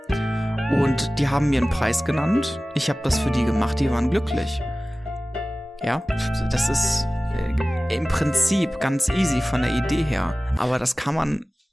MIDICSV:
0, 0, Header, 1, 4, 480
1, 0, Start_track
1, 0, Tempo, 748130
1, 61, Time_signature, 4, 2, 24, 8
1, 6784, End_track
2, 0, Start_track
2, 0, Title_t, "Pedal steel guitar"
2, 0, Program_c, 0, 26
2, 79, Note_on_c, 0, 79, 99
2, 80, Note_on_c, 0, 76, 78
2, 348, Note_off_c, 0, 76, 0
2, 373, Note_off_c, 0, 79, 0
2, 373, Note_on_c, 0, 77, 79
2, 376, Note_on_c, 0, 81, 94
2, 1004, Note_off_c, 0, 77, 0
2, 1041, Note_on_c, 0, 73, 69
2, 1050, Note_off_c, 0, 81, 0
2, 1052, Note_on_c, 0, 77, 86
2, 1309, Note_off_c, 0, 73, 0
2, 1315, Note_off_c, 0, 77, 0
2, 1342, Note_on_c, 0, 73, 66
2, 1350, Note_on_c, 0, 76, 88
2, 1968, Note_off_c, 0, 73, 0
2, 1973, Note_off_c, 0, 76, 0
2, 2007, Note_on_c, 0, 69, 58
2, 2015, Note_on_c, 0, 74, 77
2, 2747, Note_off_c, 0, 69, 0
2, 2751, Note_off_c, 0, 74, 0
2, 3916, Note_on_c, 0, 76, 75
2, 3925, Note_on_c, 0, 79, 97
2, 4187, Note_off_c, 0, 76, 0
2, 4192, Note_off_c, 0, 79, 0
2, 4210, Note_on_c, 0, 77, 74
2, 4212, Note_on_c, 0, 81, 90
2, 4843, Note_off_c, 0, 77, 0
2, 4878, Note_on_c, 0, 72, 70
2, 4883, Note_on_c, 0, 77, 83
2, 4889, Note_off_c, 0, 81, 0
2, 5148, Note_off_c, 0, 72, 0
2, 5165, Note_off_c, 0, 77, 0
2, 5165, Note_on_c, 0, 72, 75
2, 5168, Note_on_c, 0, 76, 93
2, 5800, Note_off_c, 0, 76, 0
2, 5801, Note_off_c, 0, 72, 0
2, 5837, Note_on_c, 0, 74, 69
2, 5838, Note_on_c, 0, 77, 92
2, 6107, Note_off_c, 0, 74, 0
2, 6123, Note_off_c, 0, 77, 0
2, 6126, Note_on_c, 0, 76, 71
2, 6126, Note_on_c, 0, 79, 87
2, 6761, Note_off_c, 0, 76, 0
2, 6784, Note_off_c, 0, 79, 0
2, 6784, End_track
3, 0, Start_track
3, 0, Title_t, "Ukulele"
3, 0, Program_c, 1, 24
3, 56, Note_on_c, 1, 67, 69
3, 64, Note_on_c, 1, 64, 78
3, 65, Note_on_c, 1, 73, 73
3, 67, Note_on_c, 1, 69, 80
3, 356, Note_off_c, 1, 67, 0
3, 356, Note_off_c, 1, 73, 0
3, 360, Note_off_c, 1, 64, 0
3, 361, Note_off_c, 1, 69, 0
3, 364, Note_on_c, 1, 73, 49
3, 370, Note_on_c, 1, 69, 44
3, 539, Note_off_c, 1, 69, 0
3, 541, Note_on_c, 1, 67, 72
3, 543, Note_off_c, 1, 73, 0
3, 547, Note_on_c, 1, 69, 71
3, 550, Note_on_c, 1, 73, 75
3, 830, Note_off_c, 1, 73, 0
3, 836, Note_off_c, 1, 69, 0
3, 838, Note_on_c, 1, 73, 54
3, 839, Note_off_c, 1, 67, 0
3, 843, Note_on_c, 1, 69, 52
3, 1021, Note_off_c, 1, 69, 0
3, 1022, Note_off_c, 1, 73, 0
3, 1023, Note_on_c, 1, 67, 55
3, 1028, Note_on_c, 1, 69, 55
3, 1035, Note_on_c, 1, 73, 69
3, 1314, Note_off_c, 1, 73, 0
3, 1319, Note_off_c, 1, 67, 0
3, 1321, Note_off_c, 1, 69, 0
3, 1322, Note_on_c, 1, 73, 45
3, 1329, Note_on_c, 1, 69, 42
3, 1334, Note_on_c, 1, 64, 39
3, 1497, Note_off_c, 1, 64, 0
3, 1503, Note_off_c, 1, 69, 0
3, 1503, Note_on_c, 1, 67, 76
3, 1504, Note_off_c, 1, 73, 0
3, 1504, Note_on_c, 1, 64, 83
3, 1510, Note_on_c, 1, 73, 90
3, 1511, Note_on_c, 1, 69, 76
3, 1799, Note_off_c, 1, 73, 0
3, 1801, Note_off_c, 1, 64, 0
3, 1801, Note_off_c, 1, 67, 0
3, 1805, Note_off_c, 1, 69, 0
3, 1807, Note_on_c, 1, 73, 52
3, 1814, Note_on_c, 1, 69, 52
3, 1821, Note_on_c, 1, 64, 44
3, 1986, Note_off_c, 1, 73, 0
3, 1990, Note_off_c, 1, 69, 0
3, 1991, Note_on_c, 1, 74, 69
3, 1993, Note_off_c, 1, 64, 0
3, 1994, Note_on_c, 1, 65, 79
3, 1996, Note_on_c, 1, 77, 86
3, 1997, Note_on_c, 1, 69, 84
3, 2272, Note_off_c, 1, 77, 0
3, 2279, Note_on_c, 1, 77, 52
3, 2280, Note_off_c, 1, 69, 0
3, 2284, Note_off_c, 1, 65, 0
3, 2285, Note_off_c, 1, 74, 0
3, 2287, Note_on_c, 1, 69, 52
3, 2291, Note_on_c, 1, 65, 46
3, 2461, Note_off_c, 1, 69, 0
3, 2462, Note_off_c, 1, 65, 0
3, 2462, Note_on_c, 1, 74, 66
3, 2463, Note_off_c, 1, 77, 0
3, 2469, Note_on_c, 1, 65, 70
3, 2469, Note_on_c, 1, 69, 80
3, 2471, Note_on_c, 1, 77, 81
3, 2753, Note_off_c, 1, 77, 0
3, 2759, Note_off_c, 1, 69, 0
3, 2760, Note_off_c, 1, 74, 0
3, 2761, Note_on_c, 1, 77, 65
3, 2764, Note_off_c, 1, 65, 0
3, 2767, Note_on_c, 1, 69, 52
3, 2772, Note_on_c, 1, 65, 48
3, 2944, Note_off_c, 1, 77, 0
3, 2945, Note_off_c, 1, 65, 0
3, 2946, Note_on_c, 1, 74, 63
3, 2947, Note_off_c, 1, 69, 0
3, 2953, Note_on_c, 1, 65, 65
3, 2955, Note_on_c, 1, 69, 64
3, 2957, Note_on_c, 1, 77, 75
3, 3235, Note_off_c, 1, 77, 0
3, 3242, Note_off_c, 1, 69, 0
3, 3242, Note_off_c, 1, 74, 0
3, 3243, Note_on_c, 1, 77, 47
3, 3246, Note_off_c, 1, 65, 0
3, 3250, Note_on_c, 1, 69, 48
3, 3254, Note_on_c, 1, 65, 47
3, 3422, Note_off_c, 1, 65, 0
3, 3423, Note_off_c, 1, 77, 0
3, 3426, Note_off_c, 1, 69, 0
3, 3428, Note_on_c, 1, 74, 84
3, 3429, Note_on_c, 1, 65, 80
3, 3431, Note_on_c, 1, 77, 88
3, 3434, Note_on_c, 1, 69, 88
3, 3719, Note_off_c, 1, 77, 0
3, 3723, Note_off_c, 1, 74, 0
3, 3724, Note_off_c, 1, 65, 0
3, 3725, Note_off_c, 1, 69, 0
3, 3726, Note_on_c, 1, 77, 59
3, 3733, Note_on_c, 1, 69, 48
3, 3739, Note_on_c, 1, 65, 44
3, 3900, Note_off_c, 1, 69, 0
3, 3903, Note_on_c, 1, 67, 71
3, 3904, Note_off_c, 1, 65, 0
3, 3906, Note_on_c, 1, 60, 76
3, 3907, Note_off_c, 1, 77, 0
3, 3908, Note_on_c, 1, 69, 68
3, 3912, Note_on_c, 1, 76, 73
3, 4194, Note_off_c, 1, 69, 0
3, 4200, Note_off_c, 1, 76, 0
3, 4201, Note_off_c, 1, 67, 0
3, 4202, Note_on_c, 1, 69, 47
3, 4203, Note_off_c, 1, 60, 0
3, 4209, Note_on_c, 1, 60, 45
3, 4376, Note_off_c, 1, 60, 0
3, 4379, Note_on_c, 1, 67, 65
3, 4381, Note_off_c, 1, 69, 0
3, 4383, Note_on_c, 1, 60, 72
3, 4389, Note_on_c, 1, 69, 78
3, 4677, Note_off_c, 1, 69, 0
3, 4679, Note_off_c, 1, 67, 0
3, 4681, Note_off_c, 1, 60, 0
3, 4685, Note_on_c, 1, 69, 51
3, 4692, Note_on_c, 1, 60, 48
3, 4858, Note_off_c, 1, 60, 0
3, 4862, Note_on_c, 1, 67, 60
3, 4865, Note_off_c, 1, 69, 0
3, 4866, Note_on_c, 1, 60, 61
3, 4872, Note_on_c, 1, 69, 62
3, 5160, Note_off_c, 1, 67, 0
3, 5162, Note_off_c, 1, 60, 0
3, 5165, Note_off_c, 1, 69, 0
3, 5168, Note_on_c, 1, 76, 45
3, 5175, Note_on_c, 1, 69, 44
3, 5179, Note_on_c, 1, 60, 41
3, 5337, Note_off_c, 1, 60, 0
3, 5340, Note_off_c, 1, 69, 0
3, 5341, Note_off_c, 1, 76, 0
3, 5344, Note_on_c, 1, 67, 80
3, 5345, Note_on_c, 1, 60, 87
3, 5348, Note_on_c, 1, 69, 77
3, 5348, Note_on_c, 1, 76, 86
3, 5638, Note_off_c, 1, 76, 0
3, 5641, Note_off_c, 1, 67, 0
3, 5642, Note_off_c, 1, 60, 0
3, 5643, Note_off_c, 1, 69, 0
3, 5646, Note_on_c, 1, 76, 53
3, 5652, Note_on_c, 1, 69, 48
3, 5658, Note_on_c, 1, 60, 47
3, 5826, Note_off_c, 1, 76, 0
3, 5829, Note_off_c, 1, 60, 0
3, 5829, Note_off_c, 1, 69, 0
3, 5831, Note_on_c, 1, 65, 72
3, 5831, Note_on_c, 1, 67, 71
3, 5837, Note_on_c, 1, 70, 83
3, 5838, Note_on_c, 1, 74, 78
3, 6117, Note_off_c, 1, 74, 0
3, 6124, Note_off_c, 1, 70, 0
3, 6124, Note_on_c, 1, 74, 57
3, 6125, Note_off_c, 1, 65, 0
3, 6125, Note_off_c, 1, 67, 0
3, 6131, Note_on_c, 1, 70, 46
3, 6136, Note_on_c, 1, 65, 41
3, 6303, Note_off_c, 1, 70, 0
3, 6304, Note_off_c, 1, 65, 0
3, 6305, Note_on_c, 1, 67, 73
3, 6306, Note_off_c, 1, 74, 0
3, 6311, Note_on_c, 1, 70, 76
3, 6312, Note_on_c, 1, 65, 77
3, 6315, Note_on_c, 1, 74, 77
3, 6588, Note_off_c, 1, 74, 0
3, 6595, Note_off_c, 1, 70, 0
3, 6596, Note_on_c, 1, 74, 51
3, 6602, Note_off_c, 1, 67, 0
3, 6603, Note_off_c, 1, 65, 0
3, 6603, Note_on_c, 1, 70, 51
3, 6611, Note_on_c, 1, 65, 48
3, 6771, Note_off_c, 1, 65, 0
3, 6776, Note_off_c, 1, 70, 0
3, 6778, Note_off_c, 1, 74, 0
3, 6784, End_track
4, 0, Start_track
4, 0, Title_t, "Upright bass"
4, 0, Program_c, 2, 32
4, 60, Note_on_c, 2, 33, 94
4, 1027, Note_off_c, 2, 33, 0
4, 1027, Note_on_c, 2, 40, 92
4, 1650, Note_off_c, 2, 40, 0
4, 1982, Note_on_c, 2, 38, 87
4, 2947, Note_off_c, 2, 38, 0
4, 2947, Note_on_c, 2, 33, 88
4, 3570, Note_off_c, 2, 33, 0
4, 3904, Note_on_c, 2, 33, 92
4, 4864, Note_off_c, 2, 33, 0
4, 4864, Note_on_c, 2, 40, 84
4, 5488, Note_off_c, 2, 40, 0
4, 5825, Note_on_c, 2, 34, 91
4, 6783, Note_off_c, 2, 34, 0
4, 6784, End_track
0, 0, End_of_file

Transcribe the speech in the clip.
Und die haben mir einen Preis genannt. Ich habe das für die gemacht, die waren glücklich. Ja, das ist äh, im Prinzip ganz easy von der Idee her. Aber das kann man